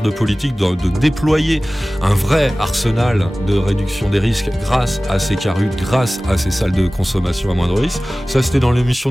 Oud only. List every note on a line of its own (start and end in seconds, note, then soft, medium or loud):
0.11 0.25 G3 medium
0.26 0.44 F3 medium
0.79 0.94 F4 medium
1.28 1.39 G3 medium
1.81 2.29 G3 medium
2.31 2.48 D3 medium
2.49 2.64 A#3 loud
2.65 2.75 D4 medium
2.83 2.98 G3 medium
2.99 3.17 F3 medium
3.51 3.66 F4 medium
4.01 4.12 G3 medium
4.54 5.02 G3 medium
5.04 5.21 D3 medium
5.22 5.37 A#3 loud
5.37 5.48 D4 medium
5.56 5.71 G3 medium
5.71 5.89 F3 medium
6.24 6.39 F4 medium
6.73 6.84 G3 medium
7.26 7.74 G3 medium
7.76 7.94 D3 medium
7.94 8.09 A#3 loud
8.10 8.21 D4 medium
8.29 8.44 G3 medium
8.44 8.62 F3 medium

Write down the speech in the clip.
de politique, de, déployer un vrai arsenal de réduction des risques grâce à ces carutes, grâce à ces salles de consommation à moindre risque. Ça, c'était dans l'émission